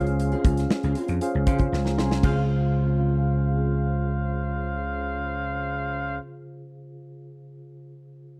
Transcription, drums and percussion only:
0.07 closed hi-hat soft
0.20 closed hi-hat medium
0.32 closed hi-hat soft
0.45 kick loud
0.45 closed hi-hat medium
0.57 snare soft
0.57 closed hi-hat medium
0.70 snare loud
0.83 closed hi-hat soft
0.95 closed hi-hat medium
1.08 closed hi-hat soft
1.21 closed hi-hat medium
1.47 kick medium
1.47 closed hi-hat medium
1.59 kick medium
1.59 closed hi-hat soft
1.73 snare medium
1.86 snare medium
1.98 snare medium
2.11 snare medium
2.23 kick loud
2.23 crash medium

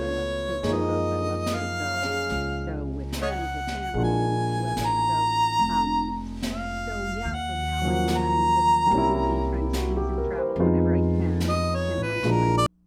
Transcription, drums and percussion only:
0.63 brush sweep soft
0.63 snare soft
1.46 snare soft
1.46 hi-hat pedal soft
2.02 snare soft
2.29 brush sweep soft
2.29 snare soft
3.12 snare soft
3.12 hi-hat pedal soft
3.67 snare soft
3.95 brush sweep soft
4.77 snare soft
4.77 hi-hat pedal soft
5.59 brush sweep soft
6.42 snare soft
6.42 hi-hat pedal soft
7.25 brush sweep soft
8.07 snare soft
8.07 hi-hat pedal medium
8.90 brush sweep soft
9.73 snare soft
9.73 hi-hat pedal medium
10.57 brush sweep soft
11.40 snare soft
11.40 hi-hat pedal soft
12.23 brush sweep soft
12.23 snare soft

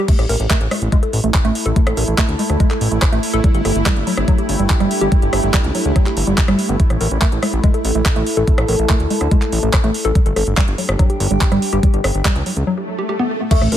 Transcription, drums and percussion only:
0.08 kick loud
0.08 closed hi-hat medium
0.08 crash medium
0.19 cross-stick soft
0.19 closed hi-hat medium
0.29 open hi-hat loud
0.40 closed hi-hat medium
0.50 kick loud
0.50 clap loud
0.50 closed hi-hat medium
0.61 closed hi-hat medium
0.71 cross-stick medium
0.71 open hi-hat loud
0.82 closed hi-hat medium
0.92 kick loud
0.92 closed hi-hat medium
1.03 closed hi-hat medium
1.13 open hi-hat loud
1.24 closed hi-hat medium
1.34 kick loud
1.34 cross-stick soft
1.34 clap loud
1.34 closed hi-hat medium
1.45 closed hi-hat medium
1.55 open hi-hat loud
1.66 closed hi-hat medium
1.76 kick loud
1.76 closed hi-hat medium
1.87 cross-stick medium
1.87 closed hi-hat medium
1.97 open hi-hat loud
2.08 closed hi-hat medium
2.18 kick loud
2.18 clap loud
2.18 closed hi-hat medium
2.29 closed hi-hat medium
2.39 open hi-hat loud
2.50 cross-stick soft
2.50 closed hi-hat medium
2.60 kick loud
2.60 closed hi-hat medium
2.71 clap soft
2.71 closed hi-hat medium
2.81 open hi-hat loud
2.92 closed hi-hat medium
3.02 kick loud
3.02 cross-stick medium
3.02 clap loud
3.02 closed hi-hat medium
3.13 closed hi-hat soft
3.23 open hi-hat loud
3.34 closed hi-hat medium
3.44 kick loud
3.44 closed hi-hat medium
3.55 closed hi-hat medium
3.65 cross-stick soft
3.65 open hi-hat loud
3.75 closed hi-hat soft
3.86 kick loud
3.86 clap loud
3.86 closed hi-hat medium
3.96 closed hi-hat medium
4.07 open hi-hat loud
4.17 cross-stick medium
4.17 closed hi-hat soft
4.28 kick loud
4.28 closed hi-hat medium
4.38 closed hi-hat soft
4.49 open hi-hat loud
4.70 kick loud
4.70 clap loud
4.70 closed hi-hat medium
4.80 cross-stick soft
4.80 closed hi-hat soft
4.91 open hi-hat loud
5.12 kick loud
5.12 closed hi-hat medium
5.22 closed hi-hat medium
5.33 cross-stick medium
5.33 open hi-hat loud
5.43 closed hi-hat soft
5.54 kick loud
5.54 clap loud
5.54 closed hi-hat medium
5.64 closed hi-hat medium
5.75 open hi-hat loud
5.85 closed hi-hat medium
5.96 kick loud
5.96 cross-stick soft
5.96 closed hi-hat medium
6.06 clap soft
6.06 closed hi-hat medium
6.17 open hi-hat loud
6.27 closed hi-hat soft
6.38 kick loud
6.38 clap loud
6.38 closed hi-hat medium
6.48 cross-stick medium
6.48 closed hi-hat soft
6.59 open hi-hat loud
6.69 closed hi-hat soft
6.80 kick loud
6.80 closed hi-hat medium
6.90 cross-stick soft
6.90 closed hi-hat medium
7.01 open hi-hat loud
7.11 closed hi-hat soft
7.22 kick loud
7.22 clap loud
7.22 closed hi-hat medium
7.32 closed hi-hat medium
7.43 cross-stick medium
7.43 open hi-hat loud
7.53 closed hi-hat soft
7.64 kick loud
7.64 closed hi-hat medium
7.74 closed hi-hat medium
7.85 open hi-hat loud
7.95 closed hi-hat soft
8.06 kick loud
8.06 cross-stick soft
8.06 clap loud
8.06 closed hi-hat medium
8.16 closed hi-hat soft
8.27 open hi-hat loud
8.37 closed hi-hat soft
8.47 kick loud
8.47 closed hi-hat medium
8.58 cross-stick medium
8.58 closed hi-hat medium
8.68 open hi-hat loud
8.79 closed hi-hat medium
8.89 kick loud
8.89 clap loud
8.89 closed hi-hat medium
9.00 closed hi-hat medium
9.10 open hi-hat loud
9.21 cross-stick soft
9.21 closed hi-hat medium
9.31 kick loud
9.31 closed hi-hat medium
9.42 clap soft
9.42 closed hi-hat medium
9.52 open hi-hat loud
9.63 closed hi-hat medium
9.73 kick loud
9.73 cross-stick medium
9.73 clap loud
9.73 closed hi-hat medium
9.84 closed hi-hat soft
9.94 open hi-hat loud
10.05 closed hi-hat medium
10.15 kick loud
10.15 closed hi-hat medium
10.26 closed hi-hat medium
10.36 cross-stick soft
10.36 open hi-hat loud
10.57 kick loud
10.57 clap loud
10.57 closed hi-hat medium
10.68 closed hi-hat medium
10.78 open hi-hat loud
10.89 cross-stick medium
10.99 kick loud
10.99 closed hi-hat medium
11.10 closed hi-hat medium
11.20 open hi-hat loud
11.31 closed hi-hat medium
11.41 kick loud
11.41 clap loud
11.41 closed hi-hat medium
11.52 cross-stick soft
11.52 closed hi-hat medium
11.62 open hi-hat loud
11.73 closed hi-hat medium
11.83 kick loud
11.83 closed hi-hat medium
11.94 closed hi-hat medium
12.04 cross-stick medium
12.04 open hi-hat loud
12.15 closed hi-hat medium
12.25 kick loud
12.25 clap loud
12.25 closed hi-hat medium
12.36 closed hi-hat medium
12.46 open hi-hat loud
12.57 closed hi-hat medium
13.51 kick loud
13.51 closed hi-hat medium
13.51 crash loud
13.61 cross-stick soft
13.72 open hi-hat loud

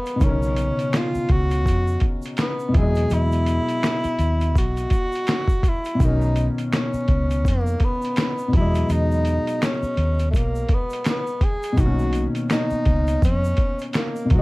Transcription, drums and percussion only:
0.06 closed hi-hat soft
0.06 shaker medium
0.21 kick loud
0.21 closed hi-hat medium
0.21 shaker medium
0.42 shaker soft
0.56 closed hi-hat medium
0.56 shaker soft
0.79 closed hi-hat soft
0.79 shaker soft
0.93 finger snap medium
0.93 snare loud
0.93 closed hi-hat medium
0.93 shaker medium
1.15 shaker soft
1.29 kick medium
1.29 closed hi-hat medium
1.51 closed hi-hat soft
1.51 shaker soft
1.66 kick medium
1.66 closed hi-hat medium
1.66 shaker medium
1.87 shaker medium
2.00 kick medium
2.00 closed hi-hat medium
2.22 closed hi-hat soft
2.22 shaker soft
2.37 finger snap medium
2.37 snare loud
2.37 closed hi-hat medium
2.37 shaker medium
2.59 shaker soft
2.74 kick loud
2.74 closed hi-hat medium
2.95 closed hi-hat medium
2.95 shaker soft
3.10 closed hi-hat medium
3.10 shaker medium
3.32 closed hi-hat soft
3.32 shaker soft
3.46 closed hi-hat medium
3.46 shaker soft
3.69 closed hi-hat soft
3.69 shaker soft
3.83 finger snap medium
3.83 snare loud
3.83 closed hi-hat medium
3.83 shaker medium
4.04 closed hi-hat soft
4.04 shaker medium
4.19 closed hi-hat medium
4.19 shaker soft
4.41 closed hi-hat soft
4.41 shaker soft
4.56 kick medium
4.56 closed hi-hat medium
4.56 shaker medium
4.77 closed hi-hat soft
4.77 shaker medium
4.90 kick medium
4.90 closed hi-hat medium
4.90 shaker medium
5.12 closed hi-hat soft
5.12 shaker soft
5.27 finger snap medium
5.27 snare loud
5.27 closed hi-hat medium
5.27 shaker medium
5.48 kick medium
5.48 shaker soft
5.63 kick medium
5.63 closed hi-hat medium
5.63 shaker soft
5.85 closed hi-hat medium
5.85 shaker soft
6.00 kick loud
6.00 closed hi-hat medium
6.00 shaker medium
6.22 shaker soft
6.36 closed hi-hat medium
6.36 shaker soft
6.58 closed hi-hat medium
6.58 shaker soft
6.73 finger snap medium
6.73 snare loud
6.73 closed hi-hat medium
6.73 shaker medium
6.94 shaker medium
7.08 kick medium
7.08 closed hi-hat medium
7.30 closed hi-hat soft
7.30 shaker soft
7.45 kick medium
7.45 closed hi-hat medium
7.45 shaker medium
7.67 shaker medium
7.80 kick medium
7.80 closed hi-hat medium
8.02 closed hi-hat soft
8.02 shaker medium
8.16 finger snap medium
8.16 snare loud
8.16 closed hi-hat medium
8.16 shaker medium
8.38 shaker soft
8.53 kick loud
8.53 closed hi-hat medium
8.75 closed hi-hat medium
8.75 shaker medium
8.89 closed hi-hat medium
8.89 shaker medium
9.11 shaker soft
9.25 closed hi-hat medium
9.25 shaker soft
9.47 closed hi-hat soft
9.47 shaker soft
9.62 finger snap medium
9.62 snare loud
9.62 closed hi-hat medium
9.62 shaker medium
9.83 shaker soft
9.97 closed hi-hat medium
10.19 closed hi-hat soft
10.19 shaker soft
10.34 kick medium
10.34 closed hi-hat medium
10.34 shaker medium
10.55 shaker medium
10.69 kick medium
10.69 closed hi-hat medium
10.90 closed hi-hat soft
10.90 shaker soft
11.04 finger snap medium
11.04 snare loud
11.04 closed hi-hat medium
11.04 shaker medium
11.27 shaker soft
11.41 kick medium
11.41 closed hi-hat medium
11.63 closed hi-hat medium
11.63 shaker medium
11.77 kick loud
11.77 closed hi-hat medium
11.77 shaker medium
11.99 shaker soft
12.13 closed hi-hat medium
12.13 shaker soft
12.35 closed hi-hat medium
12.35 shaker soft
12.50 finger snap loud
12.50 snare loud
12.50 closed hi-hat medium
12.50 shaker medium
12.70 shaker soft
12.85 kick medium
12.85 closed hi-hat medium
13.07 closed hi-hat soft
13.07 shaker soft
13.22 kick medium
13.22 closed hi-hat medium
13.22 shaker medium
13.44 shaker medium
13.57 kick medium
13.57 closed hi-hat medium
13.79 closed hi-hat soft
13.79 shaker medium
13.93 finger snap medium
13.93 snare loud
13.93 closed hi-hat medium
13.93 shaker medium
14.16 shaker soft
14.30 kick loud
14.30 closed hi-hat medium

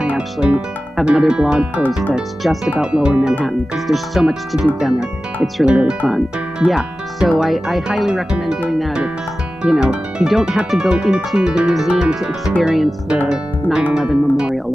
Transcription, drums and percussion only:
0.10 calabash click soft
0.43 calabash thump medium
0.54 calabash click soft
0.76 calabash click soft
0.87 calabash click soft
0.98 calabash thump soft
0.98 calabash click soft
1.09 calabash click soft
1.19 calabash click soft
1.30 calabash click soft
1.41 calabash thump soft
1.52 calabash thump soft
1.63 calabash thump soft
1.74 calabash click soft
1.85 calabash click soft
1.96 calabash thump medium
2.07 calabash click soft
2.18 calabash click soft
2.50 calabash thump soft
2.73 calabash click soft
3.05 calabash thump medium
3.27 calabash click soft
3.38 calabash click soft
3.59 calabash thump soft
3.71 calabash click soft
3.93 calabash click soft
4.03 calabash click soft
4.14 calabash thump medium
4.47 calabash click soft
4.58 calabash thump medium
4.69 calabash click soft
4.80 calabash click soft
5.13 calabash thump soft
5.35 calabash click soft
5.67 calabash thump medium
5.89 calabash click soft
6.00 calabash click soft
6.22 calabash thump soft
6.33 calabash click soft
6.55 calabash click soft
6.65 calabash click soft
6.77 calabash thump soft
7.10 calabash click soft
7.20 calabash thump soft
7.32 calabash click soft
7.43 calabash click soft
7.76 calabash thump soft
7.98 calabash click soft
8.30 calabash thump medium
8.53 calabash click soft
8.63 calabash click soft
8.85 calabash thump soft
8.96 calabash click soft
9.17 calabash click soft
9.28 calabash click soft
9.39 calabash thump medium
9.72 calabash click soft
9.83 calabash thump medium
9.83 calabash click soft
9.94 calabash click soft
10.26 calabash click soft
10.37 calabash thump soft
10.59 calabash click soft
10.81 calabash click soft
10.91 calabash thump medium
11.02 calabash click soft
11.24 calabash click soft
11.35 calabash click soft
11.46 calabash thump soft
11.69 calabash click soft
11.90 calabash click soft
12.01 calabash thump medium
12.01 calabash click soft
12.13 calabash click soft
12.23 calabash click soft
12.34 calabash click soft
12.44 calabash thump medium
12.56 calabash click soft
12.99 calabash thump medium
12.99 calabash click soft
13.10 calabash click soft
13.21 calabash click medium
13.54 calabash thump medium
13.54 calabash click soft
13.64 calabash click soft
13.76 calabash click soft
13.86 calabash click medium
13.97 calabash click soft
14.09 calabash thump soft
14.30 calabash click soft

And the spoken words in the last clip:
I actually have another blog post that's just about Lower Manhattan because there's so much to do down there. It's really really fun. Yeah, so I, I highly recommend doing that. It's you know, you don't have to go into the museum to experience the 9/11 memorial.